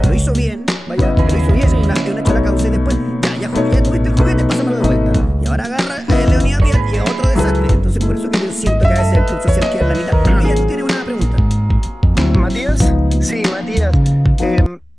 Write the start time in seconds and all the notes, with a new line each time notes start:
Already playing: C#5
0.04 C#2, kick, closed hi-hat, muted conga, low conga
0.35 closed hi-hat, muted conga, high conga
0.53 high conga
0.67 snare, clap, closed hi-hat, muted conga
0.87 high conga
0.98 C#3 B3 E4, muted fingered electric bass stroke, kick, closed hi-hat, muted conga, low conga
1.02 D#5
1.17 D#2 G#4 B4, kick, closed hi-hat
1.29 E4 G#4, closed hi-hat
1.49 C#4 E4, kick
1.61 D#2, kick, closed hi-hat, muted conga, high conga
1.83 closed hi-hat
1.94 snare, clap, closed hi-hat, high conga
2.25 B1 B2 A3 D#4, kick, closed hi-hat, low conga
2.30 C#5
2.59 closed hi-hat, low conga
2.90 closed hi-hat, muted conga, high conga
3.09 high conga
3.23 snare, clap, closed hi-hat
3.43 high conga
3.53 B2 A3 D#4, muted fingered electric bass stroke, closed hi-hat, muted conga, low conga
3.57 C#5
3.73 A1, kick, closed hi-hat
3.85 closed hi-hat
4.17 B1 B2 A3 D#4, kick, closed hi-hat, muted conga, high conga
4.21 B4
4.39 closed hi-hat
4.50 snare, clap, closed hi-hat, high conga
4.80 G#1 B2 A3 D#4, closed hi-hat, muted conga, low conga
4.85 D#5
5.14 C#2, kick, closed hi-hat, low conga
5.46 closed hi-hat, high conga
5.64 closed hi-hat, high conga
5.78 snare, clap, closed hi-hat, muted conga
5.98 high conga
6.08 C#3 B3 E4, muted fingered electric bass stroke, kick, open hi-hat, muted conga, low conga
6.12 D#5
6.28 D#2, kick, closed hi-hat
6.40 F#1, closed hi-hat, muted conga
6.60 A4 C#5, kick
6.72 G#1 G#4 B4, kick, closed hi-hat, high conga
6.93 E4 G#4, closed hi-hat
7.05 snare, clap, closed hi-hat, high conga
7.24 kick
7.35 C#2 F#3 E4 G#4 A4, closed hi-hat, low conga
7.40 B4
7.55 closed hi-hat
7.69 F#1, kick, closed hi-hat, muted conga, low conga
8.00 G#3 A3 E4, closed hi-hat, muted conga, high conga
8.18 high conga
8.32 snare, clap, closed hi-hat, muted conga
8.52 high conga
8.63 G#1 D#5, closed hi-hat, low conga
8.83 F#2 E5, kick
8.96 A4, closed hi-hat
9.15 B4, kick
9.28 muted fingered electric bass stroke, closed hi-hat
9.48 E2 C#5, kick
9.60 D#5, muted fingered electric bass stroke, snare, clap, closed hi-hat, muted conga, high conga
9.80 C#2 B4
9.94 open hi-hat, low conga
10.12 D#2 A#4, kick
10.25 G#1 F#3 A#3 C4 F4, kick, closed hi-hat, low conga
10.45 G#4
10.56 closed hi-hat, muted conga, high conga
10.74 high conga
10.88 snare, clap, closed hi-hat, muted conga
11.09 high conga
11.19 A#1, closed hi-hat, muted conga, low conga
11.38 G#2, kick
11.51 closed hi-hat, muted conga
11.70 kick
11.83 muted fingered electric bass stroke, closed hi-hat, muted conga
12.03 F2, kick
12.15 D2 F#3 C4 E4, snare, clap, closed hi-hat, muted conga, high conga
12.35 A1, kick
12.49 open hi-hat, muted conga, low conga
12.68 G#1
12.80 C#2 F3 B3 D#4, kick, closed hi-hat, muted conga, low conga
13.11 closed hi-hat, high conga
13.30 high conga
13.44 snare, clap, closed hi-hat
13.63 high conga
13.74 D#2, closed hi-hat, low conga
13.94 C#3, kick
14.06 closed hi-hat, muted conga
14.26 kick
14.38 F3 B3 D#4, muted fingered electric bass stroke, closed hi-hat, muted conga
14.58 F2, kick